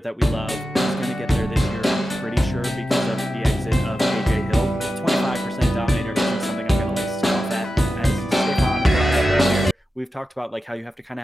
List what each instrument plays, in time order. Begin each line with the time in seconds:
0.22 clean electric guitar D3, kick, closed hi-hat
0.48 clean electric guitar F#4, closed hi-hat
0.75 clean electric guitar D4, snare, closed hi-hat
1.02 clean electric guitar F#4, closed hi-hat
1.29 clean electric guitar A3, kick, closed hi-hat
1.56 clean electric guitar C5, kick, snare, closed hi-hat
1.83 clean electric guitar E4, snare, closed hi-hat
1.97 clean electric guitar F#4
2.10 clean electric guitar D4, closed hi-hat
2.37 clean electric guitar C3, kick, closed hi-hat
2.64 clean electric guitar G4, closed hi-hat
2.91 clean electric guitar E4, snare, closed hi-hat
3.18 clean electric guitar G4, closed hi-hat
3.45 kick, closed hi-hat
3.72 clean electric guitar C5, kick, closed hi-hat
3.99 clean electric guitar G4, snare, closed hi-hat
4.26 clean electric guitar E4, kick, closed hi-hat
4.52 steel-string acoustic guitar G3 B3 E4, clean electric guitar G3, kick, closed hi-hat
4.56 steel-string acoustic guitar B4 D5
4.80 clean electric guitar B4, closed hi-hat
5.07 clean electric guitar E4, snare, closed hi-hat
5.35 clean electric guitar B4, closed hi-hat
5.60 steel-string acoustic guitar B3 E4 B4 D5, clean electric guitar B3, kick, closed hi-hat
5.88 clean electric guitar D5, kick, closed hi-hat
6.15 steel-string acoustic guitar B3 E4 B4 D5, clean electric guitar B4, snare, closed hi-hat
6.42 clean electric guitar E4, closed hi-hat
6.69 steel-string acoustic guitar G3 B3 E4 B4 D5, clean electric guitar G3, kick, closed hi-hat
6.96 steel-string acoustic guitar E4 B4 D5, clean electric guitar B4, closed hi-hat
7.23 clean electric guitar E4, snare, closed hi-hat
7.50 clean electric guitar A4, closed hi-hat
7.64 clean electric guitar B4
7.76 steel-string acoustic guitar B3 E4 B4 D5, clean electric guitar B3, kick, closed hi-hat
8.04 clean electric guitar C5, kick, closed hi-hat
8.18 clean electric guitar D5
8.30 steel-string acoustic guitar B3 E4 B4 D5, clean electric guitar A4, lead electric guitar G5, snare, closed hi-hat
8.45 clean electric guitar B4
8.58 clean electric guitar E4, kick, closed hi-hat
8.84 fingered electric bass D2, steel-string acoustic guitar D3 F#3 A3 D4 F#4 C5, clean electric guitar D3, string machine F#3 A3 C4 D4 F#4, lead electric guitar E5, kick, crash
9.11 steel-string acoustic guitar A3 D4 F#4 C5, clean electric guitar D4, hi-hat pedal, open hi-hat
9.26 fingered electric bass F#1
9.38 steel-string acoustic guitar A3 D4 F#4 C5, clean electric guitar F#4, snare, hi-hat pedal, open hi-hat
9.64 fingered electric bass F#2, steel-string acoustic guitar D4 F#4 C5, clean electric guitar C5, lead electric guitar D5, hi-hat pedal, open hi-hat